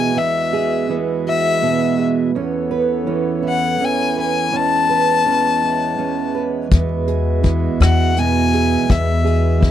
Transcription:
Already playing: steel-string acoustic guitar E2 B2 E3 B3 F#4 G#4, harmonium G#3 F#4 E5, violin G#5
0.15 steel-string acoustic guitar E2 B3, violin E5
0.53 steel-string acoustic guitar G#4
0.89 steel-string acoustic guitar E3 B3
1.27 steel-string acoustic guitar F#4, violin E5
1.62 steel-string acoustic guitar B2 B3
1.98 steel-string acoustic guitar G#4
2.35 steel-string acoustic guitar E2 C#4, harmonium E3 B3 A4 C#5
2.71 steel-string acoustic guitar B4
3.07 steel-string acoustic guitar E3 C#4
3.43 steel-string acoustic guitar E4
3.48 violin F#5
3.80 steel-string acoustic guitar E2 C#4
3.85 violin G#5
4.17 steel-string acoustic guitar B4, violin G#5
4.53 steel-string acoustic guitar E2 C#4, harmonium G#3, violin A5
4.90 steel-string acoustic guitar B4
5.26 steel-string acoustic guitar E3 C#4
5.63 steel-string acoustic guitar E4
5.98 steel-string acoustic guitar E2 C#4
6.35 steel-string acoustic guitar B4
6.71 steel-string acoustic guitar E2 B3, upright bass E2, harmonium G#3 F#4 E5, kick, closed hi-hat
7.07 steel-string acoustic guitar G#4, closed hi-hat
7.43 steel-string acoustic guitar E3 B3, kick, closed hi-hat
7.80 upright bass E2, steel-string acoustic guitar F#4, violin F#5, cross-stick, closed hi-hat
8.16 steel-string acoustic guitar B2 B3, violin G#5, closed hi-hat
8.53 steel-string acoustic guitar G#4, closed hi-hat
8.89 steel-string acoustic guitar E2 B3, upright bass E2, violin E5, kick, closed hi-hat
9.25 steel-string acoustic guitar G#4, closed hi-hat
9.60 steel-string acoustic guitar E3 B3, kick, closed hi-hat

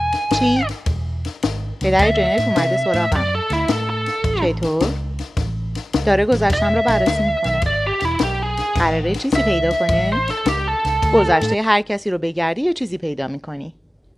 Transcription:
Already playing: fingered electric bass E1, lead electric guitar G#5
0.12 snare, ride
0.30 fingered electric bass G#1, snare, ride
0.69 snare, ride
0.86 fingered electric bass E1, kick, ride
1.25 snare, ride
1.43 fingered electric bass G#1, snare, ride
1.81 fingered electric bass C#2, snare, ride
1.99 fingered electric bass D2, lead electric guitar E5, kick, ride
2.38 fingered electric bass A2, snare, ride
2.56 fingered electric bass C3, snare, ride
2.93 fingered electric bass A2, snare, ride
3.12 fingered electric bass F#2, kick, ride
3.16 lead electric guitar D5
3.35 lead electric guitar A4
3.50 fingered electric bass D2, lead electric guitar E4, snare, ride
3.68 fingered electric bass A2, lead electric guitar A4, snare, ride
3.90 lead electric guitar A4
4.06 snare, ride
4.24 fingered electric bass A1, kick, ride
4.62 snare, ride
4.80 fingered electric bass C#2, snare, ride
5.19 snare, ride
5.37 fingered electric bass A1, kick, snare, ride
5.75 snare, ride
5.93 fingered electric bass C#2, snare, ride
6.31 fingered electric bass A1, snare, ride
6.50 fingered electric bass E1, lead electric guitar E5, kick, snare, ride
6.88 fingered electric bass B1, snare, ride
7.06 fingered electric bass D2, snare, ride
7.44 fingered electric bass B1, snare, ride
7.62 fingered electric bass G#1, kick, ride
7.66 lead electric guitar D5
7.87 lead electric guitar G4
8.00 fingered electric bass E1, snare, ride
8.05 lead electric guitar E4
8.19 fingered electric bass B1, snare, ride
8.23 lead electric guitar G4
8.43 lead electric guitar G#4
8.57 snare, ride
8.75 fingered electric bass A1, kick, snare, crash
9.14 snare, ride
9.32 fingered electric bass C#2, snare, ride
9.36 lead electric guitar E5
9.71 snare, ride
9.89 fingered electric bass A1, kick, ride
10.12 lead electric guitar C5
10.28 lead electric guitar A4, snare, ride
10.46 fingered electric bass C#2, lead electric guitar G4, snare, ride
10.68 lead electric guitar A4
10.85 fingered electric bass C#2, snare, ride
11.03 fingered electric bass D2, kick, ride
11.41 fingered electric bass A2, snare, ride

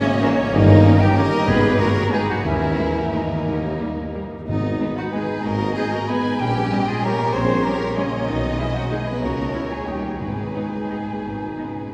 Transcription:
Already playing: french horn section C#3, clarinet A#3, violin section C#4 D#5, flute C#5
0.22 french horn section A#2, clarinet E3, viola section A#3 C#4, violin section A#3 C#5, flute A#4
0.37 french horn section C#3, clarinet A#3, violin section C#4, flute C#5
0.52 double bass section G1, tuba G1, cello section G2, french horn section D#3, clarinet A#3, violin section D#4 A#4, flute D#5
0.85 viola section A#3 C#4
1.00 french horn section G3, clarinet D#4, violin section G4, flute G5
1.16 viola section A#3 C#4, french horn section A#3, clarinet G4, violin section A#4 D#5, flute A#5
1.46 double bass section G#1, tuba G#1, cello section G#2, timpani G#2, french horn section B3, clarinet G#4, violin section B4, flute B5
1.77 viola section G#3 B3, french horn section A#3, clarinet F#4, violin section A#4 C#5, flute A#5
2.10 french horn section G#3, viola section G#3 B3, clarinet D#4, violin section G#4 B4, flute G#5
2.28 french horn section F#3, clarinet D#4, violin section F#4, flute F#5
2.43 double bass section D#2, tuba D#2, cello section D#2, timpani D#3, french horn section E3, clarinet C#4, violin section E4 A#4, flute E5
2.78 viola section G#3 A#3
3.13 french horn section D#3, viola section G#3 A#3, clarinet A#3, violin section D#4, flute D#5
3.47 tuba D#2, double bass section D#2, cello section D#2, timpani D#3
3.81 viola section G3 A#3
4.14 viola section G3 A#3
4.47 double bass section G#1, tuba G#1, cello section G#2, timpani G#2, french horn section D#3, clarinet B3, violin section D#4, flute D#5
4.80 viola section G#3 B3, violin section B4
4.95 french horn section F#3, clarinet D#4, violin section F#4, flute F#5
5.13 french horn section G#3, viola section G#3 B3, clarinet D#4, violin section G#4, flute G#5
5.43 double bass section G#1, tuba G#1, cello section G#2, french horn section A#3, clarinet F#4, violin section A#4 D#5, flute A#5
5.75 viola section G#3 B3, clarinet D#4, violin section G#4, flute G#5
5.79 french horn section G#3
5.92 french horn section A#3, clarinet F#4, violin section A#4, flute A#5
6.08 viola section G#3 B3, french horn section B3, clarinet G#4, violin section B4 G#5, flute B5
6.39 double bass section A#1, tuba A#1, cello section A#2, french horn section G3, clarinet C#4, violin section G4 G5, flute G5
6.71 viola section G3 C#4, violin section D#5
6.87 french horn section G#3, clarinet F4, violin section G#4, flute G#5
7.04 viola section G3 C#4, french horn section A#3, clarinet G4, violin section A#4 C#5, flute A#5
7.34 double bass section A#1, tuba A#1, cello section A#2, french horn section C4, clarinet G#4, violin section C5, flute C6
7.64 viola section G3 C#4, french horn section A#3, clarinet G4, violin section A#4 C#5, flute A#5
7.97 french horn section C#3, viola section G3 C#4, clarinet A#3, violin section C#4 D#5, flute C#5
8.27 tuba B1, double bass section B1, cello section B2, french horn section D#3, clarinet B3, violin section D#4, flute D#5
8.58 french horn section E3, viola section G#3 D#4, clarinet C#4, violin section E4, flute E5
8.74 french horn section F#3, clarinet D#4, violin section F#4, flute F#5
8.90 viola section G#3 D#4, clarinet D#4, violin section G#4, flute G#5
8.94 french horn section G#3
9.06 french horn section B3, clarinet G#4, violin section B4, flute B5
9.21 double bass section C#2, tuba C#2, cello section C#3, french horn section A#3, clarinet F#4, violin section A#4 C#5, flute A#5
9.53 viola section C#4 E4
9.70 french horn section G#3, clarinet E4, violin section G#4, flute G#5
9.87 double bass section D#2, tuba D#2, cello section D#3, french horn section G3, viola section A#3 D#4, clarinet D#4, violin section G4, flute G5
10.20 double bass section G#1, tuba G#1, cello section G#2, timpani G#2, french horn section G#3, clarinet D#4, violin section G#4 B4, flute G#5
10.54 cello section G#2, viola section B3 D#4
10.90 viola section B3 D#4
11.08 cello section A#2
11.24 double bass section G#1, tuba G#1, cello section B2
11.58 cello section C#3, viola section B3 D#4

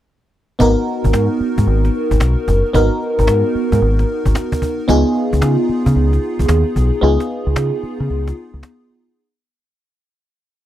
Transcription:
0.59 fingered electric bass G#1, fm electric piano B3 D#4 F#4 A#4, cajon bass
0.87 cajon slap
1.04 fingered electric bass G#1, cajon bass
1.13 fingered electric bass G#2, cajon slap
1.40 muted fingered electric bass stroke, cajon slap
1.58 fingered electric bass G#2, cajon bass
1.67 fingered electric bass G#1, cajon slap
1.85 cajon slap
1.94 cajon slap
2.11 fingered electric bass G#1, cajon bass
2.20 fingered electric bass B1, cajon slap
2.48 fingered electric bass F#1, cajon bass
2.65 cajon slap
2.73 fingered electric bass G#1, fm electric piano B3 D#4 F#4 A#4, cajon bass
3.01 cajon slap
3.19 fingered electric bass G#1, cajon bass
3.27 fingered electric bass G#2, cajon slap
3.55 muted fingered electric bass stroke, cajon slap
3.72 fingered electric bass G#2, cajon bass
3.82 fingered electric bass G#1
3.99 cajon slap
4.09 cajon slap
4.25 fingered electric bass G#1, cajon bass
4.35 cajon slap
4.52 cajon bass
4.62 cajon bass
4.80 cajon slap
4.88 fingered electric bass C#2, fm electric piano B3 D#4 F4 G#4, cajon bass
5.16 cajon slap
5.33 fingered electric bass C#2, cajon bass
5.41 fingered electric bass C#3, cajon slap
5.69 muted fingered electric bass stroke, cajon slap
5.86 fingered electric bass C#3, cajon bass
5.96 fingered electric bass C#2, cajon slap
6.13 cajon slap
6.22 cajon slap
6.39 fingered electric bass C#2, cajon bass
6.48 fingered electric bass D#2, cajon slap
6.76 fingered electric bass B1, cajon bass
6.94 cajon slap
7.01 fingered electric bass C#2, fm electric piano B3 D#4 F4 G#4, cajon slap
7.20 cajon slap
7.47 fingered electric bass C#2, cajon slap
7.56 fingered electric bass C#3, cajon slap
7.83 muted fingered electric bass stroke, cajon slap
8.00 fingered electric bass C#3, cajon slap
8.10 fingered electric bass C#2, cajon slap
8.27 cajon slap
8.37 cajon slap
8.54 fingered electric bass C#2, cajon slap
8.63 cajon slap

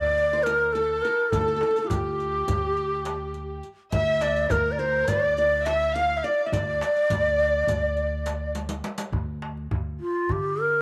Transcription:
Already playing: upright bass D2, qanun A#4 D5 E5, ney D5, violin section D5
0.18 riq
0.33 qanun C5
0.43 ney A#4, violin section A#4, qanun A#4, riq, darbuka tek
0.73 ney A4, violin section A4, qanun A4, riq, darbuka ka
1.02 ney A#4, qanun A#4, riq, darbuka ka
1.30 upright bass D2, ney A4, violin section A4, qanun A4, riq, darbuka dum
1.41 qanun A4
1.48 qanun A4
1.56 qanun A4
1.61 qanun A4, darbuka tek
1.71 qanun A4
1.76 qanun A4, riq
1.82 qanun F4, ney A4
1.87 upright bass D2, ney G4, riq, darbuka dum
1.92 violin section G4, qanun G4
2.20 riq, darbuka ka
2.48 upright bass D2, riq, darbuka dum
2.77 riq
3.05 riq, darbuka tek
3.34 riq, darbuka ka
3.63 riq, darbuka ka
3.92 upright bass D2, ney E5, qanun E5, violin section E5, riq, darbuka dum
4.21 qanun D5, ney D5, riq, darbuka tek
4.36 riq, darbuka ka
4.50 upright bass D2, qanun A#4, violin section A#4, ney A#4, riq, darbuka dum
4.72 ney D5
4.79 ney C5, qanun C5, riq, darbuka ka
5.08 upright bass D2, violin section D5, ney D5, qanun D5, riq, darbuka dum
5.37 ney D5, qanun D5, riq
5.65 ney E5, violin section E5, qanun E5, riq, darbuka tek
5.95 ney F5, violin section F5, qanun F5, riq, darbuka ka
6.17 ney E5
6.24 ney D5, qanun D5, violin section D5, riq, darbuka ka
6.45 ney E5, qanun E5
6.52 upright bass D2, ney D5, violin section D5, qanun D5, riq, darbuka dum
6.81 riq, darbuka tek
6.96 riq, darbuka ka
7.10 upright bass D2, riq, darbuka dum
7.39 riq
7.67 upright bass D2, riq, darbuka dum
7.97 riq
8.26 riq, darbuka tek
8.55 riq, darbuka tek
8.69 riq, darbuka ka
8.84 riq, darbuka tek
8.98 riq, darbuka ka
9.12 upright bass D2, darbuka dum
9.42 darbuka tek
9.57 darbuka ka
9.71 upright bass D2, darbuka dum
10.00 ney F4
10.29 upright bass D3, ney G4, darbuka dum
10.59 ney A#4, darbuka ka

